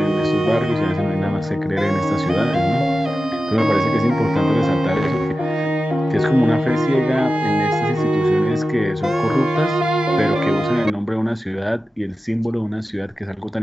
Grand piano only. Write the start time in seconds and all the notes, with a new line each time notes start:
0.19 D#4
0.45 F4
0.71 D#4
0.98 F4
1.24 A#3
1.50 D#4
1.77 F4
2.03 D#4
2.29 F4
2.55 F4
2.81 C#4
3.07 C#4
3.32 F4
3.59 D#4
3.85 D#4
4.11 F4
4.37 D#4
4.62 F4
4.88 C#4
5.14 F#4
5.39 F4
5.64 D#4
5.91 F4
6.16 F#4
6.42 D#4
6.68 D#4
6.94 F#4
7.20 D#4
7.46 D#4
7.72 F4
7.98 D#4
8.24 F#4
8.50 D#4
8.77 F#4
9.03 F4
9.29 D#4
9.55 F4
9.81 F4
10.07 C#4
10.33 C#4
10.59 F4
10.85 D#4